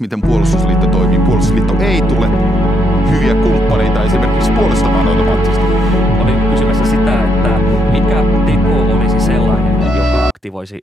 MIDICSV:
0, 0, Header, 1, 6, 480
1, 0, Start_track
1, 0, Key_signature, 3, "minor"
1, 0, Tempo, 600000
1, 186, Time_signature, 4, 2, 24, 8
1, 8244, End_track
2, 0, Start_track
2, 0, Title_t, "Violin"
2, 0, Program_c, 0, 40
2, 7867, Note_on_c, 0, 76, 98
2, 8244, Note_off_c, 0, 76, 0
2, 8244, End_track
3, 0, Start_track
3, 0, Title_t, "String section"
3, 0, Program_c, 1, 48
3, 183, Note_on_c, 1, 61, 53
3, 183, Note_on_c, 1, 64, 56
3, 184, Note_on_c, 1, 69, 68
3, 185, Note_on_c, 1, 54, 61
3, 185, Note_on_c, 1, 68, 55
3, 7833, Note_off_c, 1, 61, 0
3, 7833, Note_off_c, 1, 64, 0
3, 7833, Note_off_c, 1, 69, 0
3, 7834, Note_off_c, 1, 54, 0
3, 7834, Note_off_c, 1, 68, 0
3, 7864, Note_on_c, 1, 62, 55
3, 7865, Note_on_c, 1, 59, 62
3, 7865, Note_on_c, 1, 66, 71
3, 8244, Note_off_c, 1, 59, 0
3, 8244, Note_off_c, 1, 62, 0
3, 8244, Note_off_c, 1, 66, 0
3, 8244, End_track
4, 0, Start_track
4, 0, Title_t, "Felt piano"
4, 0, Program_c, 2, 0
4, 185, Note_on_c, 2, 52, 62
4, 321, Control_c, 2, 64, 127
4, 414, Note_off_c, 2, 52, 0
4, 424, Note_on_c, 2, 54, 74
4, 562, Note_off_c, 2, 54, 0
4, 663, Note_on_c, 2, 57, 58
4, 893, Note_off_c, 2, 57, 0
4, 903, Note_on_c, 2, 61, 61
4, 1133, Note_off_c, 2, 61, 0
4, 1146, Note_on_c, 2, 57, 74
4, 1283, Note_off_c, 2, 57, 0
4, 1385, Note_on_c, 2, 54, 51
4, 1523, Note_off_c, 2, 54, 0
4, 1622, Note_on_c, 2, 52, 59
4, 1852, Note_off_c, 2, 52, 0
4, 1863, Note_on_c, 2, 54, 76
4, 2002, Note_off_c, 2, 54, 0
4, 2104, Note_on_c, 2, 57, 60
4, 2333, Note_off_c, 2, 57, 0
4, 2346, Note_on_c, 2, 61, 57
4, 2574, Note_off_c, 2, 61, 0
4, 2586, Note_on_c, 2, 57, 80
4, 2723, Note_off_c, 2, 57, 0
4, 2826, Note_on_c, 2, 54, 62
4, 2963, Note_off_c, 2, 54, 0
4, 3067, Note_on_c, 2, 52, 60
4, 3295, Note_off_c, 2, 52, 0
4, 3305, Note_on_c, 2, 54, 73
4, 3442, Note_off_c, 2, 54, 0
4, 3546, Note_on_c, 2, 57, 54
4, 3774, Note_off_c, 2, 57, 0
4, 3786, Note_on_c, 2, 61, 58
4, 4014, Note_off_c, 2, 61, 0
4, 4025, Note_on_c, 2, 57, 74
4, 4162, Note_off_c, 2, 57, 0
4, 4267, Note_on_c, 2, 54, 59
4, 4404, Note_off_c, 2, 54, 0
4, 4507, Note_on_c, 2, 52, 58
4, 4735, Note_off_c, 2, 52, 0
4, 4746, Note_on_c, 2, 54, 76
4, 4883, Note_off_c, 2, 54, 0
4, 4985, Note_on_c, 2, 57, 65
4, 5214, Note_off_c, 2, 57, 0
4, 5223, Note_on_c, 2, 61, 56
4, 5453, Note_off_c, 2, 61, 0
4, 5464, Note_on_c, 2, 57, 82
4, 5602, Note_off_c, 2, 57, 0
4, 5705, Note_on_c, 2, 54, 58
4, 5842, Note_off_c, 2, 54, 0
4, 5943, Note_on_c, 2, 52, 65
4, 6173, Note_off_c, 2, 52, 0
4, 6183, Note_on_c, 2, 54, 75
4, 6321, Note_off_c, 2, 54, 0
4, 6426, Note_on_c, 2, 57, 64
4, 6654, Note_off_c, 2, 57, 0
4, 6666, Note_on_c, 2, 61, 62
4, 6894, Note_off_c, 2, 61, 0
4, 6906, Note_on_c, 2, 57, 75
4, 7043, Note_off_c, 2, 57, 0
4, 7147, Note_on_c, 2, 54, 61
4, 7284, Note_off_c, 2, 54, 0
4, 7386, Note_on_c, 2, 52, 57
4, 7614, Note_off_c, 2, 52, 0
4, 7625, Note_on_c, 2, 54, 78
4, 7763, Note_off_c, 2, 54, 0
4, 7864, Note_on_c, 2, 62, 67
4, 7876, Control_c, 2, 64, 0
4, 8002, Control_c, 2, 64, 127
4, 8093, Note_off_c, 2, 62, 0
4, 8105, Note_on_c, 2, 66, 59
4, 8244, Note_off_c, 2, 66, 0
4, 8244, End_track
5, 0, Start_track
5, 0, Title_t, "Detuned saw bass"
5, 0, Program_c, 3, 39
5, 183, Note_on_c, 3, 30, 73
5, 7841, Note_off_c, 3, 30, 0
5, 7864, Note_on_c, 3, 35, 76
5, 8244, Note_off_c, 3, 35, 0
5, 8244, End_track
6, 0, Start_track
6, 0, Title_t, "Drums"
6, 1025, Note_on_c, 9, 45, 51
6, 1105, Note_off_c, 9, 45, 0
6, 1146, Note_on_c, 9, 45, 53
6, 1226, Note_off_c, 9, 45, 0
6, 2467, Note_on_c, 9, 45, 46
6, 2547, Note_off_c, 9, 45, 0
6, 2945, Note_on_c, 9, 45, 53
6, 3025, Note_off_c, 9, 45, 0
6, 4865, Note_on_c, 9, 45, 51
6, 4945, Note_off_c, 9, 45, 0
6, 4985, Note_on_c, 9, 45, 53
6, 5065, Note_off_c, 9, 45, 0
6, 6306, Note_on_c, 9, 45, 45
6, 6386, Note_off_c, 9, 45, 0
6, 6784, Note_on_c, 9, 45, 45
6, 6864, Note_off_c, 9, 45, 0
6, 8244, End_track
0, 0, End_of_file